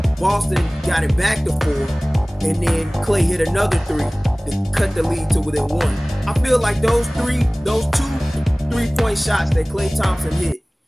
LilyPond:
<<
  \new Staff \with { instrumentName = "Fingered electric bass" } { \clef bass \time 4/4 \key d \dorian \tempo 4 = 114 d,16 d,16 a,,16 d,16 a,,16 d,16 d,16 d,16 a,,16 d,16 d,16 d,16 d,16 d,16 d,16 d,16 | g,,16 g,,16 g,16 g,,16 g,16 g,,16 g,,16 g,,16 g,16 g,,16 g,,16 g,,16 g,,16 g,,16 g,,16 g,,16 | g,,16 g,,16 g,16 g,,16 g,16 g,,16 g,,16 g,,16 g,16 g,,16 g,,16 g,,16 g,16 d,16 g,,16 d,16 | d,16 d,16 a,,16 d,16 a,,16 d,16 d,16 d,16 a,,16 d,16 d,16 d,16 d,16 d,16 d,16 d,16 |
d,16 d,16 a,,16 d,16 a,,16 d,16 d,16 d,16 a,,16 d,16 d,16 d,16 d,16 d,16 d,16 d,16 | }
  \new DrumStaff \with { instrumentName = "Drums" } \drummode { \time 4/4 <hh bd>16 hh16 hh16 hh16 <hc hh bd>16 hh16 hh16 hh16 <hh bd>16 hh16 hh16 hh16 <hc hh bd>16 hh16 hh16 hh16 | <hh bd>16 hh16 hh16 hh16 <hc hh bd>16 hh16 hh16 hh16 <hh bd>16 hh16 hh16 hh16 <hc hh bd>16 hh16 hh16 hh16 | <hh bd>16 hh16 hh16 hh16 <hc hh bd>16 hh16 hh16 hh16 <hh bd>16 hh16 hh16 hh16 <hc hh bd>16 hh16 hh16 hh16 | <hh bd>16 hh16 hho16 hh16 <hc hh bd>16 hh16 hho16 hh16 <hh bd>16 hh16 hho16 hh16 <hc hh bd>16 hh16 hho16 hh16 |
<hh bd>16 hh16 hho16 hh16 <hc hh bd>16 hh16 hho16 hh16 <hh bd>16 hh16 hho16 hh16 <hc hh bd>16 hh16 hho16 hh16 | }
>>